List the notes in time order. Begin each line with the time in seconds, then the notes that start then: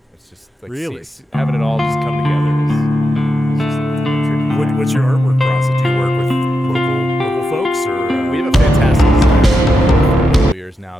1.34 D2
1.79 F4
2.25 D3
2.70 A2
3.16 D3
3.60 A3
4.06 D3
4.50 A2
4.95 C3
5.41 C5
5.85 F4
6.30 C4
6.75 F4
7.20 G4
7.65 F4
8.10 C4
8.54 D1 D2 D3 F3 F4 D5, kick, floor tom
8.99 D3, floor tom
9.22 floor tom
9.44 C5, kick, snare
9.67 floor tom
9.89 D3 A#4, floor tom
10.34 A2 A4, kick, floor tom